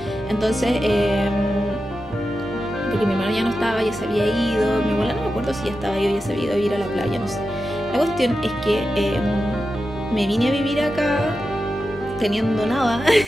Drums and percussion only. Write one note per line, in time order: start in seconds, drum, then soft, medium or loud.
0.07 frame drum medium
0.89 frame drum medium
1.51 frame drum soft
1.91 frame drum soft
2.12 frame drum medium
2.94 frame drum medium
3.36 frame drum soft
3.57 frame drum soft
3.98 frame drum soft
4.19 frame drum medium
4.40 frame drum soft
4.60 frame drum soft
4.81 frame drum soft
5.01 frame drum medium
5.63 frame drum soft
6.25 frame drum medium
7.06 frame drum medium
7.69 frame drum soft
8.10 frame drum soft
8.32 frame drum medium
8.52 frame drum soft
9.14 frame drum medium
9.55 frame drum soft
9.75 frame drum soft
10.17 frame drum soft
10.37 frame drum medium
10.57 frame drum soft
11.18 frame drum medium
11.60 frame drum soft
11.81 frame drum soft
12.22 frame drum soft
12.43 frame drum medium
12.64 frame drum soft
12.85 frame drum soft
13.05 frame drum soft